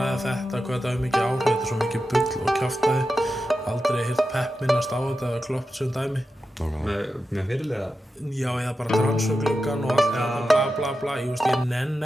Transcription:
Already playing: G3 G4
1.14 G4
1.41 A#4
1.46 A4
1.81 A#4
2.15 A4
2.47 G4
2.83 A4
3.10 D5
3.17 A#4
3.50 D#5
3.85 D5
4.19 D#5
4.69 D5
8.89 A2
8.93 A4
9.24 G4
9.46 A#4
9.90 D#5
9.98 D5
10.50 D#5
11.40 A5 A#5
11.45 D#5 G5
11.53 D5

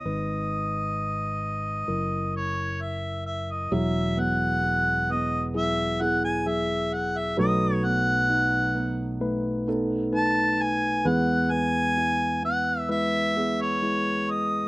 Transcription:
Already playing: D#5
0.05 G#1 G#2 G#3 D#4 B4
1.87 F#1 F#2 F#3 E4 A#4
2.36 C#5
2.81 E5
3.26 E5
3.51 D#5
3.72 E1 E2 F#3 E4 G#4 E5
4.17 B3 F#5
4.63 E4
5.09 B3 D#5
5.54 F#3 E4 G#4 E5
6.00 B3 E4 G#4 F#5
6.24 G#5
6.46 F#3 E4 G#4 E5
6.93 F#5
7.18 E5
7.37 B1 B2 F#3 A3 D#4 A4 B4 D#5
7.74 C#5
7.84 B3 F#5
8.30 D#4
8.75 B3
9.21 A3 D#4 B4
9.68 B3 D#4 A4
10.13 A3 D#4 B4 A5
10.63 G#5
11.05 E2 E3 G#3 B3 E4 G#4 B4 F#5
11.51 B3 G#5
11.97 E4
12.43 B3 F#5
12.89 G#3 E4 B4 E5
13.36 B3 E4 G#4
13.61 C#5
13.82 G#3 E4 G#4
14.31 D#5

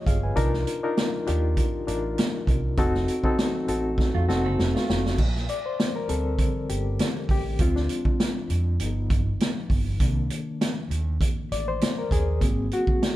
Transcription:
Already playing: F4 G4 C#5 D#5
0.07 G1 G#4 F5, kick, closed hi-hat
0.23 B4 G#5
0.36 C2 D4 D#4 F4 A#4, kick, closed hi-hat
0.54 snare
0.67 closed hi-hat
0.83 D4 D#4 F4 A#4
0.97 snare, closed hi-hat
1.27 D#2 D4 D#4 F4 G4, closed hi-hat
1.57 kick, closed hi-hat
1.87 A1 D4 D#4 F4 A#4, closed hi-hat
2.18 snare, closed hi-hat
2.47 C2, kick, closed hi-hat
2.77 F1 C4 D#4 F#4 A4, kick, closed hi-hat
2.95 snare
3.08 closed hi-hat
3.24 C4 D#4 F#4 A4, kick
3.39 snare, closed hi-hat
3.68 A1 C4 D#4 F#4 A4, closed hi-hat
3.98 kick, snare
4.15 F2 A3 F4
4.28 F1 A3 C4 D#4 F#4 A4, snare
4.45 F#1 C4 A4
4.59 F1, snare
4.74 A3 F4, snare
4.89 F1, snare
5.06 snare
5.18 A#1, kick, crash
5.36 snare
5.49 D5, closed hi-hat
5.66 C5
5.80 snare, closed hi-hat
5.96 A#4
6.08 D2 D3 G3 C4 A4, closed hi-hat
6.39 kick, closed hi-hat
6.69 G1 G4, closed hi-hat
6.99 snare, closed hi-hat
7.29 A1 G4, kick, open hi-hat
7.59 D2 F3 G#3 C4 F4, kick, closed hi-hat
7.76 D4, snare
7.89 closed hi-hat
8.05 kick
8.20 snare, closed hi-hat
8.50 F2, closed hi-hat
8.80 G1 F3 B3 D#4, closed hi-hat
9.10 kick, closed hi-hat
9.40 snare, closed hi-hat
9.70 G1, kick, open hi-hat
10.00 C2 D#3 A#3 D4, kick, closed hi-hat
10.30 closed hi-hat
10.61 snare, closed hi-hat
10.91 D#2, closed hi-hat
11.21 kick, closed hi-hat
11.52 A1 D5, closed hi-hat
11.68 C5
11.81 snare, closed hi-hat
11.98 A#4
12.11 D#2 G#4, kick, closed hi-hat
12.41 G#1 F#3 A#3 C4, kick, closed hi-hat
12.71 F#4, closed hi-hat
12.87 kick
13.03 snare, closed hi-hat

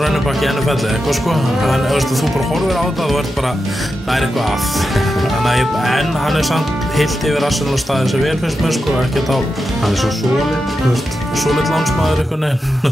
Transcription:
0.06 C2 F3 G3 A#3 D4 G4, kick, snare, ride bell, high conga, low conga
0.22 E3, kick, claves
0.33 A#2 F3 G3 A3 A#3 D4 G4, snare, ride bell
0.37 A3
0.49 C3, snare
0.61 A#1 E3, ride bell, claves
0.77 D3, snare, high conga
0.88 C2 C3 F3 A#3 D4 G4, kick, open hi-hat, high conga, low conga
1.04 A#3 D4 G4, snare, ride bell
1.15 F3 G3 A#3 D4, kick, snare, ride bell, low conga, claves
1.32 A2 E3, snare
1.44 F3 G3 A#3 C4 D4 F4 G4, muted clean electric guitar stroke, snare, ride bell, high conga
1.60 A#1 D3, ride bell, claves
1.72 ride bell, high conga
1.88 C2, snare
1.99 C3 A#3 D4 G4, kick, open hi-hat, high conga, low conga, claves
2.15 D3 A#3, snare, ride bell
2.26 A#1 F3 A3 C4 D4, kick, ride bell, high conga, low conga
2.42 E3, kick, claves
2.52 D3 F3 A3 C4 D4 E4, snare, ride bell
2.70 C3, kick, snare, ride bell
2.82 A1 E3, ride bell, claves
2.97 D3, snare, high conga
3.09 A#1 C3 F3 A3 D4, kick, open hi-hat, high conga, low conga
3.24 snare, ride bell
3.37 kick, ride bell, claves
3.52 G2 E3
3.64 F3 A3 D4, snare, ride bell, high conga
3.78 A1 D3 F3 A3 C4 D4, snare, ride bell, claves
3.92 ride bell, high conga
4.07 A#1, snare
4.18 A#2 F3 A3 C4 D4, kick, open hi-hat, high conga, low conga, claves
4.34 D3 D4, snare
4.47 C2 F3 G3 A#3 D4 G4, kick, ride bell
4.62 E3, kick, claves
4.73 D3 F3 G3 A#3 D4 G4, snare, ride bell
4.89 C3 G4, snare
5.01 A#1 E3, ride bell, claves
5.18 D3, snare, high conga
5.29 C2 C3 F3 A#3 D4 G4 A4, kick, open hi-hat, high conga, low conga
5.44 snare, ride bell
5.56 F3 G3 A#3 D4, kick, ride bell, claves
5.71 A2 E3, snare
5.82 F3 G3 A#3 D4 G4, snare, ride bell, high conga
6.00 A#1 D3 F4, snare, ride bell, claves
6.12 D4, ride bell, high conga
6.28 C2 C4, snare, high conga
6.39 C3 F3 A#3 D4 G4, kick, open hi-hat, high conga, low conga, claves
6.55 D3, snare, ride bell
6.66 A#1 F3 A3 C4 D4, kick, ride bell, high conga, low conga
6.81 E3, kick, snare, claves
6.94 D3 F3 A3 C4 D4 F4, snare, ride bell
7.10 C3, kick, snare, ride bell
7.22 A1 E3, ride bell, claves
7.37 D3 A3 D4, snare, high conga
7.49 A#1 C3 F3 A3 D4, kick, open hi-hat, high conga, low conga
7.66 snare, ride bell
7.77 kick, snare, ride bell, claves
7.93 G2 E3, snare
8.04 F3 A3 D4, snare, ride bell, high conga
8.18 A1 D3 F3 A3 C4 F4, ride bell, claves
8.32 ride bell, high conga
8.47 A#1, snare
8.57 A#2 F3 A3 C4 D4, kick, open hi-hat, claves
8.61 high conga, low conga
8.75 D3, snare
8.84 C2 F3 G3 A#3 D4 G4, kick, snare, ride bell, high conga, low conga
8.88 G3
9.01 E3, kick, snare, claves
9.11 A#2 F3 G3 A#3 D4
9.15 D3 A3 G4, snare, ride bell
9.30 C3, snare
9.41 A#1 E3, ride bell, claves
9.57 D3 A#3 D4 G4, snare, high conga
9.68 C2 C3 F3 A#3 D4 G4, kick, open hi-hat, high conga, low conga
9.83 snare, ride bell
9.94 F3 G3 A#3 C4 E4, kick, ride bell, claves
9.99 C4
10.11 A2 E3
10.22 F3 G3 A#3 D4 G4, snare, ride bell, high conga
10.26 D4
10.38 A#1 D3, snare, ride bell, claves
10.52 ride bell, high conga
10.65 C2, snare
10.77 C3 F3 A#3 C4 D4 G4, kick, open hi-hat, high conga, low conga, claves
10.82 C4
10.94 D3 D4, snare, ride bell
11.05 A#1 F3 A3 C4 D4, kick, snare, ride bell
11.20 E3, kick, claves
11.30 D3 F3 A3 C4 D4 F4, snare, ride bell
11.49 D3, kick, snare, ride bell
11.60 A1 E3, ride bell, claves
11.76 D3, snare, high conga
11.87 A#1 C3 F3 A3 D4, kick, open hi-hat, high conga, low conga
12.04 snare, ride bell
12.16 kick, ride bell, claves

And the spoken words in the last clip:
rönnubakki ennu felli eitthvað sko. En ef veistu, þú bara horfir á það þú ert bara, það er eitthvað að. Að ég, en hann er samt heilt yfir Arsenal staði sem vel finnst mér sko ekkert á hann er svo solid veist, solid lánsmaður